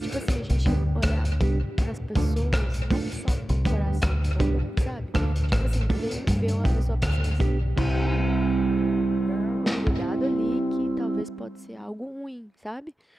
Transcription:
0.12 0.19 D2 medium
0.12 0.19 A2 medium
0.12 closed hi-hat medium
0.28 kick loud
0.28 closed hi-hat loud
0.49 0.65 C2 medium
0.49 0.56 G2 medium
0.49 0.56 D3 medium
0.49 closed hi-hat medium
0.65 1.02 D2 medium
0.65 0.74 G3 medium
0.65 0.82 G3 medium
0.65 0.74 B3 medium
0.65 0.83 B3 loud
0.65 0.75 D4 medium
0.65 0.83 D4 medium
0.65 0.83 G4 loud
0.65 kick loud
0.65 closed hi-hat medium
0.86 0.93 G2 medium
0.86 0.93 D3 medium
1.02 1.39 D2 medium
1.02 kick loud
1.02 cross-stick loud
1.02 closed hi-hat loud
1.24 1.31 G2 medium
1.24 1.31 D3 medium
1.24 closed hi-hat medium
1.40 1.61 C2 medium
1.40 1.49 G3 medium
1.40 1.57 G3 medium
1.40 1.49 B3 medium
1.40 1.57 B3 medium
1.40 1.49 D4 medium
1.40 1.58 D4 medium
1.40 1.58 G4 medium
1.40 kick medium
1.40 closed hi-hat medium
1.62 1.69 G2 medium
1.62 1.69 D3 medium
1.78 kick loud
1.78 closed hi-hat medium
2.00 2.06 D2 medium
2.00 2.06 A2 medium
2.15 2.53 D2 medium
2.15 2.25 F3 medium
2.15 2.25 A3 medium
2.15 2.32 A3 medium
2.15 2.25 D4 medium
2.15 2.32 D4 medium
2.15 2.33 F4 loud
2.15 2.33 A4 loud
2.15 kick medium
2.15 closed hi-hat medium
2.36 2.44 D2 medium
2.36 2.44 A2 medium
2.36 closed hi-hat soft
2.53 2.89 B1 loud
2.53 kick loud
2.53 cross-stick loud
2.53 closed hi-hat medium
2.74 2.81 D2 medium
2.74 2.81 A2 medium
2.74 closed hi-hat medium
2.91 2.99 F3 medium
2.91 3.07 A3 medium
2.91 3.00 A3 medium
2.91 3.00 D4 medium
2.91 3.07 D4 medium
2.91 3.07 F4 medium
2.91 3.08 A4 medium
2.91 kick loud
2.91 open hi-hat medium
3.11 3.18 D2 medium
3.11 3.18 A2 medium
3.11 closed hi-hat medium
3.28 kick loud
3.28 closed hi-hat loud
3.48 3.65 C2 loud
3.48 3.56 G2 medium
3.48 3.56 D3 medium
3.48 closed hi-hat soft
3.64 4.01 D2 medium
3.64 3.74 G3 medium
3.64 3.81 G3 medium
3.64 3.74 B3 medium
3.64 3.82 B3 medium
3.64 3.74 D4 medium
3.64 3.82 D4 medium
3.64 3.82 G4 medium
3.64 kick loud
3.64 closed hi-hat medium
3.86 3.93 G2 medium
3.86 3.93 D3 medium
3.86 3.97 G3 medium
3.86 3.97 B3 medium
3.86 3.96 D4 medium
3.86 3.96 G4 medium
4.02 4.39 D2 medium
4.02 kick loud
4.02 cross-stick loud
4.02 closed hi-hat loud
4.24 4.31 G2 medium
4.24 4.31 D3 medium
4.24 closed hi-hat medium
4.39 4.61 C2 medium
4.39 4.56 G3 medium
4.39 4.49 G3 medium
4.39 4.56 B3 medium
4.39 4.49 B3 medium
4.39 4.56 D4 loud
4.39 4.49 D4 medium
4.39 4.57 G4 loud
4.39 kick medium
4.39 closed hi-hat medium
4.62 4.68 G2 medium
4.62 4.68 D3 medium
4.77 kick loud
4.77 closed hi-hat medium
4.99 5.06 D2 medium
4.99 5.06 A2 medium
5.14 5.51 D2 medium
5.14 5.24 F3 medium
5.14 5.31 A3 medium
5.14 5.25 A3 medium
5.14 5.31 D4 medium
5.14 5.24 D4 medium
5.14 5.31 F4 medium
5.14 5.31 A4 medium
5.14 kick medium
5.14 cross-stick medium
5.14 closed hi-hat medium
5.36 5.44 D2 medium
5.36 5.44 A2 medium
5.36 closed hi-hat soft
5.52 5.88 A1 medium
5.52 kick loud
5.52 cross-stick loud
5.52 closed hi-hat medium
5.73 5.81 D2 medium
5.73 5.81 A2 medium
5.73 closed hi-hat medium
5.89 5.99 F3 medium
5.89 6.06 A3 medium
5.89 5.99 A3 medium
5.89 5.99 D4 medium
5.89 6.06 D4 medium
5.89 6.07 F4 medium
5.89 6.07 A4 medium
5.89 kick loud
5.89 open hi-hat medium
6.11 6.18 D2 medium
6.11 6.18 A2 medium
6.11 closed hi-hat medium
6.27 6.64 G2 loud
6.27 kick loud
6.27 closed hi-hat loud
6.48 6.55 G2 medium
6.48 6.55 D3 medium
6.48 closed hi-hat medium
6.64 7.01 B1 medium
6.64 6.81 G3 medium
6.64 6.74 G3 medium
6.64 6.74 B3 medium
6.64 6.81 B3 loud
6.64 6.74 D4 medium
6.64 6.81 D4 loud
6.64 6.82 G4 loud
6.64 kick medium
6.64 closed hi-hat medium
6.86 6.93 G2 medium
6.86 6.93 D3 medium
7.02 7.39 D2 medium
7.02 kick loud
7.02 cross-stick medium
7.02 closed hi-hat medium
7.24 7.31 G2 soft
7.24 7.31 D3 medium
7.24 closed hi-hat medium
7.39 7.76 B1 medium
7.39 7.48 G3 medium
7.39 7.56 G3 medium
7.39 7.49 B3 medium
7.39 7.56 B3 medium
7.39 7.49 D4 medium
7.39 7.57 D4 medium
7.39 7.57 G4 medium
7.39 kick loud
7.39 closed hi-hat medium
7.61 7.68 G2 medium
7.61 7.68 D3 medium
7.76 11.22 C2 medium
7.76 11.26 G3 medium
7.76 11.21 G3 medium
7.76 11.22 C4 medium
7.76 11.28 C4 medium
7.76 11.22 E4 medium
7.76 11.30 E4 medium
7.76 kick medium
7.76 crash medium
7.82 11.32 G4 medium
9.66 snare medium
9.87 kick medium

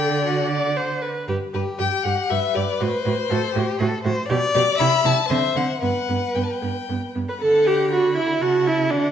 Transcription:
0.00 1.08 D3 medium
0.00 0.24 A4 medium
0.00 1.02 D5 medium
0.00 0.27 G5 loud
0.25 0.49 F#4 medium
0.25 1.03 F#5 medium
0.51 0.78 D5 medium
0.77 1.03 C5 medium
1.02 1.28 B4 medium
1.28 1.36 G2 medium
1.28 1.37 G4 medium
1.28 1.36 B4 medium
1.53 1.62 G2 medium
1.53 2.32 G4 medium
1.53 1.62 G4 medium
1.53 1.62 B4 medium
1.78 1.88 G2 medium
1.78 1.86 G4 medium
1.78 2.05 G5 loud
2.03 2.13 G2 medium
2.03 2.13 G4 medium
2.03 2.31 F#5 loud
2.29 2.39 G2 medium
2.29 2.37 G4 medium
2.29 3.32 B4 medium
2.29 2.56 E5 loud
2.54 2.64 G2 medium
2.54 2.62 G4 medium
2.54 2.83 D5 loud
2.80 2.89 A2 medium
2.80 2.88 F#4 medium
2.80 4.05 C5 loud
3.05 3.14 A2 medium
3.05 3.13 F#4 medium
3.30 3.39 A2 medium
3.30 3.38 F#4 medium
3.30 3.54 A4 medium
3.55 3.64 A2 medium
3.55 3.64 F#4 medium
3.55 3.81 G4 medium
3.79 3.88 A2 loud
3.79 3.89 F#4 medium
3.79 4.03 A4 medium
4.04 4.13 A2 medium
4.04 4.13 F#4 medium
4.04 4.28 C5 loud
4.29 4.38 B2 loud
4.29 4.38 G4 medium
4.29 4.78 D5 loud
4.55 4.63 B2 medium
4.55 4.63 G4 medium
4.55 4.82 D5 loud
4.78 4.88 C3 medium
4.78 4.88 E4 medium
4.78 5.28 E5 loud
4.78 5.07 B5 loud
5.05 5.13 C3 medium
5.05 5.13 E4 medium
5.05 5.32 A5 loud
5.29 5.38 D3 medium
5.29 5.38 C4 medium
5.29 5.80 C5 loud
5.29 5.58 E5 loud
5.55 5.64 D3 medium
5.55 5.63 C4 medium
5.55 5.81 F#5 loud
5.81 5.90 G2 medium
5.81 5.90 B3 medium
5.81 7.11 B4 medium
5.81 6.36 F#5 loud
6.08 6.17 G2 medium
6.08 6.16 B3 medium
6.35 6.44 G2 medium
6.35 6.43 B3 medium
6.35 6.45 G5 medium
6.44 6.53 A5 medium
6.51 7.15 G5 medium
6.62 6.71 G2 medium
6.62 6.70 B3 medium
6.89 6.97 G2 medium
6.89 6.97 B3 medium
7.15 7.24 G2 medium
7.15 7.20 B3 medium
7.29 7.33 B4 medium
7.29 7.43 B5 medium
7.41 8.39 D3 medium
7.41 7.68 A4 medium
7.41 7.88 F#5 medium
7.41 7.68 A5 medium
7.66 7.91 G4 medium
7.66 7.94 G5 medium
7.91 8.16 F#4 medium
7.91 8.17 F#5 medium
7.91 8.44 B5 medium
8.17 8.43 E4 medium
8.17 8.27 E5 medium
8.42 8.93 C#3 medium
8.42 8.69 F#4 medium
8.42 8.68 F#5 medium
8.42 8.93 A5 medium
8.66 8.92 E4 medium
8.66 8.93 E5 medium
8.91 9.12 D3 medium
8.91 9.12 D4 loud
8.91 9.12 D5 medium
8.91 9.12 F#5 medium

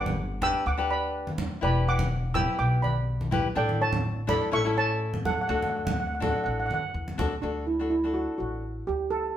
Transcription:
0.00 0.52 G1 loud
0.00 0.13 D4 medium
0.00 0.13 G4 medium
0.00 0.14 B4 medium
0.00 0.40 F#5 medium
0.00 0.44 D6 medium
0.06 high conga medium
0.06 low conga medium
0.42 0.63 D4 medium
0.42 0.64 G4 medium
0.42 0.64 B4 loud
0.42 0.65 G5 medium
0.42 0.65 E6 loud
0.42 low conga medium
0.66 1.48 D2 medium
0.66 0.89 F#5 medium
0.66 0.89 D6 medium
0.78 1.29 D4 medium
0.78 1.29 G4 medium
0.78 1.29 B4 medium
0.91 1.36 D5 medium
0.91 1.35 B5 medium
1.27 high conga medium
1.38 low conga medium
1.61 2.45 E1 loud
1.61 2.06 E4 medium
1.61 2.06 G4 medium
1.61 2.06 B4 medium
1.61 1.74 D5 medium
1.61 1.75 B5 medium
1.88 2.33 F#5 medium
1.88 2.37 D6 loud
1.99 high conga medium
1.99 low conga medium
2.34 2.93 E4 medium
2.34 2.93 G4 medium
2.34 2.94 B4 medium
2.34 2.58 G5 medium
2.34 2.57 E6 loud
2.34 low conga medium
2.59 3.41 B1 loud
2.59 2.81 G5 medium
2.59 2.84 D6 medium
2.82 3.28 D5 medium
2.82 3.28 B5 medium
2.82 high conga medium
3.21 high conga medium
3.31 3.46 E4 medium
3.31 3.47 G4 medium
3.31 3.47 B4 medium
3.31 low conga medium
3.55 4.38 A1 loud
3.55 3.99 D4 medium
3.55 4.00 E4 medium
3.55 4.00 A4 medium
3.55 3.68 D5 medium
3.55 3.67 G5 medium
3.69 high conga medium
3.81 4.26 C#5 medium
3.81 4.26 A5 medium
3.93 high conga medium
3.93 low conga medium
4.27 4.50 D4 medium
4.27 4.50 E4 medium
4.27 4.50 A4 loud
4.27 4.51 D5 medium
4.27 4.54 B5 medium
4.27 low conga medium
4.51 5.35 A1 medium
4.51 4.62 C#4 medium
4.51 4.62 E4 medium
4.51 4.63 A4 loud
4.51 4.75 E5 medium
4.51 4.78 C#6 loud
4.64 5.15 C#4 medium
4.64 5.16 E4 medium
4.64 5.16 A4 loud
4.77 5.22 C#5 medium
4.77 5.22 A5 loud
5.14 high conga medium
5.25 5.33 A4 medium
5.25 5.32 F#5 medium
5.25 low conga medium
5.34 5.40 F#5 medium
5.41 5.47 F#5 medium
5.48 6.31 D2 loud
5.48 5.93 D4 medium
5.48 5.93 F#4 medium
5.48 5.93 A4 medium
5.48 5.54 F#5 medium
5.55 5.62 F#5 medium
5.62 5.69 F#5 medium
5.62 high conga medium
5.70 5.76 F#5 medium
5.77 5.84 F#5 medium
5.85 5.91 F#5 medium
5.85 high conga medium
5.85 low conga medium
5.92 5.99 F#5 medium
6.00 6.06 F#5 medium
6.07 6.14 F#5 soft
6.15 6.21 F#5 medium
6.20 6.80 D4 medium
6.20 6.80 F#4 medium
6.20 6.81 A4 medium
6.20 6.28 F#5 soft
6.20 low conga medium
6.29 6.36 F#5 medium
6.37 6.43 F#5 soft
6.44 6.66 A1 medium
6.44 6.50 F#5 medium
6.51 6.58 F#5 soft
6.60 6.65 F#5 medium
6.66 6.92 F#2 medium
6.66 6.73 F#5 medium
6.71 6.81 F#5 medium
6.71 high conga medium
6.94 7.16 E2 medium
7.08 high conga medium
7.18 7.41 D2 medium
7.18 7.33 D4 medium
7.18 7.34 F#4 medium
7.18 7.34 A4 medium
7.18 low conga medium
7.42 8.25 D2 medium
7.42 7.65 D4 medium
7.42 7.64 D4 medium
7.42 7.65 F#4 soft
7.42 7.65 A4 medium
7.67 7.89 E4 medium
7.79 7.94 D4 medium
7.79 7.94 F#4 medium
7.79 7.95 A4 medium
7.90 8.02 E4 medium
8.04 8.62 D4 medium
8.04 8.62 F#4 soft
8.04 8.63 A4 medium
8.14 8.37 F#4 medium
8.38 8.81 A1 medium
8.38 8.84 F#4 medium
8.87 9.30 D2 medium
8.87 8.99 G4 medium
9.11 9.37 A4 medium

